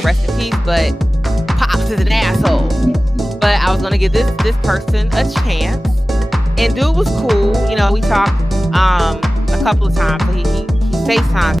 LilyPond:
<<
  \new Staff \with { instrumentName = "Grand piano" } { \time 4/4 \key a \mixolydian \tempo 4 = 124 r8 <a, a g' cis''>16 r8. <a, a g' cis''>16 r8. <a, a g' e''>16 r8. <a, a g' cis''>16 r16 | r8 <a, a g' cis''>16 r8. <a, a g' cis''>16 r8. <a, a g' e''>16 r8. <a, a g' cis''>16 r16 | r8 <a, a g' cis''>16 r8. <a, a g' cis''>16 r8. <a, a g' e''>16 r8. <a, a g' cis''>16 r16 | r8 <a, a g' cis''>16 r8. <a, a g' cis''>16 r8. <a, a g' e''>16 r8 <a, a g' b'>16 <a g' e''>16 r16 |
r8 <g e' d''>16 r8. <g e' d''>16 r8. <g e' e''>16 r8. <g e' d''>16 r16 | r8 <g e' d''>16 r8. <g e' d''>16 r8. <g e' e''>16 r8. <g, g e' d''>16 r16 | }
  \new Staff \with { instrumentName = "Synth pluck" } { \time 4/4 \key a \mixolydian a16 r16 a'16 r16 a16 e16 r16 cis'16 r16 e16 r16 e16 a16 r16 a'16 r16 | a16 e16 r16 cis'16 r16 e16 r16 e16 a16 r16 a'16 r16 a16 e16 r16 cis'16 | r16 e16 r16 e16 a16 r16 a'16 r16 a16 e16 r16 cis'16 r16 e16 r16 e16 | a16 r16 a'16 r16 a16 e16 r16 cis'16 r16 e16 a'16 a16 a'16 a16 a,16 r16 |
a16 a16 r16 cis'16 r16 e16 r16 e16 a16 r16 a'16 r16 a16 a16 r16 cis'16 | r16 e16 r16 e16 a16 r16 a'16 r16 a16 a16 r16 cis'16 r16 e16 r16 e16 | }
  \new Staff \with { instrumentName = "Analog synth bass" } { \clef bass \time 4/4 \key a \mixolydian r8 a,,8 r8 cis,8 r8 a,,8 r8 a,,8 | r8 a,,8 r8 a,,8 r8 a,8 r8 g,,8 | r8 a,,8 r8 cis,8 r8 a,,8 r8 a,,8 | r8 a,,8 r8 a,,8 r8 b,,8 r8 a,,8 |
r8 e,,8 r8 g,,8 r8 e,,8 r8 e,,8 | r8 e,,8 r8 e,,8 r8 e,8 r8 d,,8 | }
  \new DrumStaff \with { instrumentName = "Drums" } \drummode { \time 4/4 <cymc hh bd>16 hh16 hho16 <hh ss>16 <hc hh bd>16 hh16 hho16 hh16 <hh bd>16 hh16 <hc hho>16 hh16 <hc hh bd>16 hh16 hho16 hh16 | <hh bd>16 hh16 hho16 <hh ss>16 <hc hh bd>16 hh16 hho16 hh16 <hh bd>16 hh16 hho16 hh16 <hc hh bd>16 hh16 hho16 hh16 | <hh bd>16 hh16 hho16 <hh ss>16 <hc hh bd>16 hh16 hho16 hh16 <hh bd>16 hh16 <hc hho>16 hh16 <hc hh bd>16 hh16 hho16 hh16 | <hh bd>16 hh16 hho16 <hh ss>16 <hc hh bd>16 hh16 hho16 hh16 <hh bd>16 hh16 hho16 hh16 <hc hh bd>16 hh16 hho16 hh16 |
<hh bd>16 hh16 hho16 <hh ss>16 <hc hh bd>16 hh16 hho16 hh16 <hh bd>16 hh16 <hc hho>16 hh16 <hc hh bd>16 hh16 hho16 hh16 | <hh bd>16 hh16 hho16 <hh ss>16 <hc hh bd>16 hh16 hho16 hh16 <hh bd>16 hh16 hho16 hh16 <hc hh bd>16 hh16 hho16 hh16 | }
>>